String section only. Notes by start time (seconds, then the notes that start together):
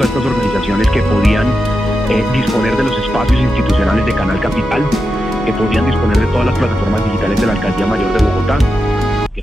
Already playing: G#4 B4 B5 E6
1.24 D#6
3.69 C#6
6.15 A#4 F#5
8.60 G#4 B5 D#6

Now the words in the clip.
a estas organizaciones que podían eh, disponer de los espacios institucionales de Canal Capital, que podían disponer de todas las plataformas digitales de la Alcaldía Mayor de Bogotá, que